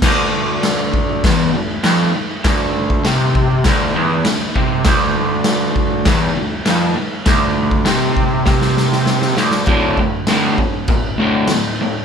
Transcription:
<<
  \new Staff \with { instrumentName = "Overdriven electric guitar" } { \clef bass \time 4/4 \key d \minor \tempo 4 = 100 d,2 e,8 d,8 f,8 r8 | d,4 c4 d,8 e,8 d,8 c8 | d,2 e,8 d,8 f,8 r8 | d,4 c4 c4. d,8 |
<d, a, d>8 <d, a,>8 <d, a, d>8 <d, a,>8 <d, a,>8 <d, a, d>8 <d, a,>8 <d, a,>8 | }
  \new DrumStaff \with { instrumentName = "Drums" } \drummode { \time 4/4 <cymc bd sn>4 <cymc sn>8 bd8 <cymc bd sn>4 <cymc sn>4 | <cymc bd sn>8. bd16 <cymc sn>8 bd8 <cymc bd sn>4 <cymc sn>8 bd8 | <cymc bd sn>4 <cymc sn>8 bd8 <cymc bd sn>4 <cymc sn>4 | <cymc bd sn>8. bd16 <cymc sn>8 bd8 <bd sn>16 sn16 sn16 sn16 sn16 sn16 sn16 sn16 |
<cymc bd>8 bd8 <cymc sn>8 bd8 <cymc bd>4 <cymc sn>4 | }
>>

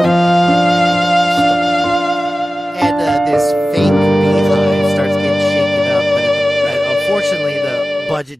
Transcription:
<<
  \new Staff \with { instrumentName = "Violin" } { \time 4/4 \key g \minor \tempo 4 = 55 f''2. r4 | d''1 | }
  \new Staff \with { instrumentName = "Grand piano" } { \time 4/4 \key g \minor << { r2. a''16 f''16 d''8 | r1 | } \\ { f8 d'8 f'8 d'8 f'4 d'8 a'8 | <g, d g bes d' bes'>1 | } >> }
>>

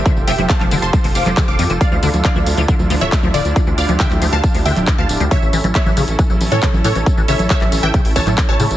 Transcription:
<<
  \new Staff \with { instrumentName = "Synth pluck" } { \time 4/4 \key d \minor \tempo 4 = 137 <c'' e''>16 r16 <e'' g''>16 r16 <f'' a''>8 r16 <a'' c'''>8 r16 <f'' d'''>8 r16 <f'' d'''>8 r16 | <d'' f''>8. r16 <d'' f''>8. r4 <cis'' e''>8 r16 <f' d''>8~ | <f' d''>16 r16 <d'' f''>16 r16 <e'' g''>8 r16 <f'' a''>8 r16 <e'' g''>8 r16 <f'' a''>8 r16 | <cis'' e''>8. r16 <cis'' e''>8. r4 <a' cis''>8 r16 <a' cis''>8~ |
<a' cis''>16 r16 <cis'' e''>16 r16 <cis'' e''>8 r16 <e'' g''>8 r16 <cis'' a''>8 r16 <cis'' a''>8 r16 | }
  \new Staff \with { instrumentName = "Supersaw synth" } { \time 4/4 \key d \minor << { <f f' g' c''>1 | <d d' e'>1~ | <d d' e'>1 | <cis' a'>1~ |
<cis' a'>1 | } \\ { a'1~ | a'1 | g'1 | e'1~ |
e'1 | } >> }
  \new Staff \with { instrumentName = "Acid bass" } { \clef bass \time 4/4 \key d \minor d16 r16 f16 e16 r16 f16 d16 r16 f16 e16 r16 f16 d16 r16 f16 e16 | r16 f16 d16 r16 f16 e16 r16 f16 d16 r16 f16 e16 r16 f16 d16 r16 | f16 e16 r16 f16 d16 r16 f16 e16 r16 f16 d16 r16 f16 e16 r16 f16 | cis16 r16 e16 e16 r16 e16 cis16 r16 e16 e16 r16 e16 cis16 r16 e16 e16 |
r16 e16 cis16 r16 e16 e16 r16 e16 cis16 r16 e16 e16 r16 e16 cis16 r16 | }
  \new Staff \with { instrumentName = "Analog synth bass" } { \clef bass \time 4/4 \key d \minor r16 f,,16 f,,16 f,,16 r16 f,,16 f,,16 f,,16 r16 f,,16 f,,16 f,,16 r16 f,,16 f,16 f,,16 | r16 d,16 d,16 d,16 r16 d,16 d,16 d,16 r16 d,16 d,16 d,,16 r16 d,16 d,,16 d,16 | r16 d,16 d,16 d,16 r16 d,16 d,16 d,16 r16 d,16 d,16 d,,16 r16 d,16 d,,16 d,16 | r16 a,,16 a,,16 a,,16 r16 a,,16 a,,16 a,,16 r16 a,,16 a,,16 a,16 r16 a,,16 a,16 a,,16 |
r16 a,,16 a,,16 a,,16 r16 a,,16 a,,16 a,,16 r16 a,,16 a,,16 a,16 r16 a,,16 a,16 a,,16 | }
  \new DrumStaff \with { instrumentName = "Drums" } \drummode { \time 4/4 <hh bd tamb>16 tamb16 <hho tamb>16 <cgho hh tamb>16 <hc hh bd tamb>16 <hc cgho tamb>16 <hho tamb>16 <hh tamb>16 <hh bd tamb>16 <hho tamb>16 <hho tamb>16 <hc cgho hh tamb>16 <hc hh bd tamb>16 tamb16 <hho tamb>16 <hh tamb>16 | <hh bd tamb>16 tamb16 <hho tamb>16 <cgho hh tamb>16 <hc hh bd tamb>16 <cgho tamb>16 <hho tamb>16 <hh tamb>16 <hh bd tamb>16 <cgho tamb>16 <hho tamb>16 <hh tamb>16 <hc hh bd tamb>16 <cgho tamb>16 <hho tamb>16 <hh tamb>16 | <hh bd tamb>16 tamb16 <hho tamb>16 <cgho hh tamb>16 <hc hh bd tamb>16 <hc cgho tamb>16 <hho tamb>16 <hh tamb>16 <hh bd tamb>16 <hho tamb>16 <hho tamb>16 <hc cgho hh tamb>16 <hc hh bd tamb>16 tamb16 <hho tamb>16 <hh tamb>16 | <hh bd tamb>16 tamb16 <hho tamb>16 <cgho hh tamb>16 <hc hh bd tamb>16 <cgho tamb>16 <hho tamb>16 <hh tamb>16 <hh bd tamb>16 <cgho tamb>16 <hho tamb>16 <hh tamb>16 <hc hh bd tamb>16 <cgho tamb>16 <hho tamb>16 <hh tamb>16 |
<hh bd tamb>16 tamb16 <hho tamb>16 <cgho hh tamb>16 <hc hh bd tamb>16 <hc cgho tamb>16 <hho tamb>16 <hh tamb>16 <hh bd tamb>16 <hho tamb>16 <hho bd tamb>16 <hc cgho hh tamb>16 <hc hh bd tamb>16 tamb16 <hho tamb>16 <hh tamb>16 | }
>>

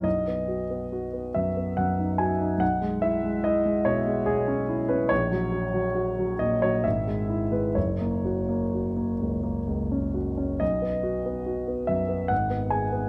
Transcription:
<<
  \new Staff \with { instrumentName = "Grand piano" } { \time 3/4 \key b \major \tempo 4 = 70 dis''4. e''8 fis''8 gis''8 | fis''8 e''8 dis''8 cis''8 gis'8. b'16 | cis''4. dis''16 cis''16 e''8. b'16 | cis''2~ cis''8 r8 |
dis''4. e''8 fis''8 gis''8 | }
  \new Staff \with { instrumentName = "Grand piano" } { \time 3/4 \key b \major b,,16 b16 fis'16 b16 fis'16 b16 fis,16 b16 fis,16 dis'16 fis'16 dis'16 | b,,16 gis16 e'16 gis16 e'16 gis16 b,16 gis16 b,16 cis'16 e'16 cis'16 | ais,,16 fis16 fis'16 fis16 fis'16 fis16 ais,16 fis16 gis,,16 gis16 e'16 gis16 | fis,,16 ais16 fis'16 ais16 fis'16 ais16 cis,16 ais16 cis,16 cis'16 fis'16 cis'16 |
b,,16 b16 fis'16 b16 fis'16 b16 fis,16 b16 gis,,16 b16 gis'16 b16 | }
>>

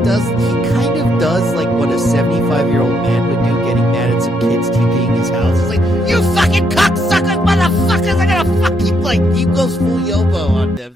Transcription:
<<
  \new Staff \with { instrumentName = "Viola section" } { \time 4/4 \key bes \minor \tempo 4 = 89 <des' bes'>8 <des' bes'>8 <des' bes'>8 <des' bes'>8 <des' bes'>8 <des' bes'>8 <des' bes'>8 <des' bes'>8 | <des' bes'>8 <des' bes'>8 <des' bes'>8 <des' bes'>8 <des' bes'>8 <des' bes'>8 <des' bes'>8 <des' bes'>8 | <c' aes'>8 <c' aes'>8 <c' aes'>8 <c' aes'>8 <c' aes'>8 <c' aes'>8 <c' aes'>8 <c' aes'>8 | <c' aes'>8 <c' aes'>8 <c' aes'>8 <c' aes'>8 <c' aes'>8 <c' aes'>8 <c' aes'>8 <c' aes'>8 | }
  \new Staff \with { instrumentName = "Analog synth pad" } { \time 4/4 \key bes \minor <f bes f' des''>1~ | <f bes f' des''>1 | <f aes f' c''>1~ | <f aes f' c''>1 | }
  \new Staff \with { instrumentName = "Synth pluck" } { \time 4/4 \key bes \minor bes8 bes'8 des'8 bes8 r8 f'8 bes8 des'8 | bes8 bes'8 des'8 bes8 r8 f'8 bes8 des'8 | f8 f'8 aes8 f8 r8 c'8 f8 r8 | f8 f'8 aes8 f8 r8 c'8 f8 aes8 | }
  \new Staff \with { instrumentName = "Analog synth bass" } { \clef bass \time 4/4 \key bes \minor bes,8 bes,8 bes,8 bes,8 bes8 bes8 bes,8 bes,8 | bes,8 bes,8 bes,8 bes,8 bes8 bes8 bes,8 bes,8 | f,8 f,8 f,8 f,8 f8 f8 f,8 f,8 | f,8 f,8 f,8 f,8 f8 f8 f,8 f,8 | }
  \new Staff \with { instrumentName = "Cello section" } { \clef bass \time 4/4 \key bes \minor bes,8 bes,8 bes,8 bes,8 bes,8 bes,8 bes,8 bes,8 | bes,8 bes,8 bes,8 bes,8 bes,8 bes,8 bes,8 bes,8 | f,8 f,8 f,8 f,8 f,8 f,8 f,8 f,8 | f,8 f,8 f,8 f,8 f,8 f,8 f,8 f,8 | }
>>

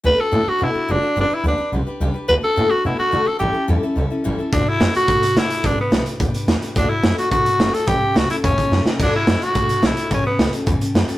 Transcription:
<<
  \new Staff \with { instrumentName = "Tenor saxophone" } { \time 4/4 \key d \major \tempo 4 = 215 b'8 a'4 fis'8 e'4 d'4 | d'8 e'8 d'4 r2 | b'8 a'4 fis'8 e'8 fis'4 a'8 | g'4 r2. |
d'8 e'4 fis'4. e'4 | d'8 b4 r2 r8 | d'8 e'4 fis'8 fis'4. a'8 | g'4 fis'8 e'8 cis'4. r8 |
d'8 e'4 fis'4. e'4 | cis'8 b4 r2 r8 | }
  \new Staff \with { instrumentName = "Steel-string acoustic guitar" } { \time 4/4 \key d \major <d a d' fis' a'>8 <d' fis' a'>8 <d a d' fis' a'>8 <d' fis' a'>8 <a d' fis' a'>8 <d' fis' a'>8 <d a d' fis' a'>8 <d' fis' a'>8 | <g d' g' b'>8 <d' g' b'>8 <g d' g' b'>8 <d' g' b'>8 <g d' g' b'>8 <d' g' b'>8 <g d' g' b'>8 <d' g' b'>8 | <d a d' fis' a'>8 <d' fis' a'>8 <d a d' fis' a'>8 <d' fis' a'>8 <a d' fis' a'>8 <d' fis' a'>8 <d a d' fis' a'>8 <d' fis' a'>8 | <a, e g cis' e' a'>8 <g cis' e' a'>8 <a, e g cis' e' a'>8 <g cis' e' a'>8 <g cis' e' a'>8 <g cis' e' a'>8 <a, e g cis' e' a'>8 <g cis' e' a'>8 |
<d a d' fis' a'>8 <d' fis' a'>8 <a d' fis'>8 <d' fis' a'>8 <d a d' fis' a'>8 <d' fis' a'>8 <a d'>8 <d' fis' a'>8 | <g d' g' b'>8 <d' g' b'>8 <g d' g' b'>8 <d' g' b'>8 <g d' g' b'>8 <d' g' b'>8 <g d' g' b'>8 <d' g' b'>8 | <d a d' fis' a'>8 <d' fis' a'>8 <a d' fis' a'>8 <d' fis' a'>8 <d a d' fis' a'>8 <d' fis' a'>8 <a d' fis' a'>8 <d' fis' a'>8 | <a, e g cis' g' a'>8 <g cis' g' a'>8 <g cis' g' a'>8 <g cis' g' a'>8 <a, e g cis' g' a'>8 <g cis' g' a'>8 <g cis' g' a'>8 <g cis' g' a'>8 |
<d a d' fis' a'>8 <d' fis' a'>8 <a d' fis' a'>8 <d' fis' a'>8 <d a d' fis' a'>8 <d' fis' a'>8 <a d' fis' a'>8 <d' fis' a'>8 | <a, e g cis' g' a'>8 <g cis' g' a'>8 <g cis' g' a'>8 <g cis' g' a'>8 <a, e g cis' g' a'>8 <g cis' g' a'>8 <g cis' g' a'>8 <g cis' g' a'>8 | }
  \new Staff \with { instrumentName = "Upright bass" } { \clef bass \time 4/4 \key d \major d,8 r8 a,8 r8 b,8 r8 fis,,8 r8 | g,,8 r8 d,8 r8 b,,8 r8 cis,8 r8 | d,8 r8 a,8 r8 b,8 r8 d8 r8 | a,,8 r8 e,8 r8 cis,8 r8 a,,8 r8 |
d,8 r8 fis,8 r8 a,8 b,8 d8 r8 | g,,8 r8 b,,8 r8 d,8 r8 e,8 r8 | d,8 r8 fis,8 r8 a,8 b,8 g,,8 r8 | a,,8 r8 cis,8 r8 e,8 r8 fis,8 r8 |
d,8 r8 fis,8 r8 a,8 b,8 b,,8 r8 | a,,8 r8 cis,8 r8 e,8 r8 fis,8 r8 | }
  \new DrumStaff \with { instrumentName = "Drums" } \drummode { \time 4/4 r4 r4 r4 r4 | r4 r4 r4 r4 | r4 r4 r4 r4 | r4 r4 r4 r4 |
<hh bd>4 <hh sn>8 hh8 <hh bd>8 hh8 <hh sn>8 hh8 | <hh bd>4 <hh sn>8 hh8 <hh bd>8 hh8 <hh sn>8 hh8 | <hh bd>4 <hh sn>8 hh8 <hh bd>8 hh8 <hh sn>8 hh8 | <hh bd>4 <hh sn>8 hh8 <hh bd>8 <hh bd>8 sn8 sn8 |
<cymc hh bd>4 <hh sn>8 hh8 <hh bd>8 hh8 <hh sn>8 hh8 | <hh bd>4 <hh sn>8 hh8 <hh bd>8 hh8 <hh sn>8 hh8 | }
>>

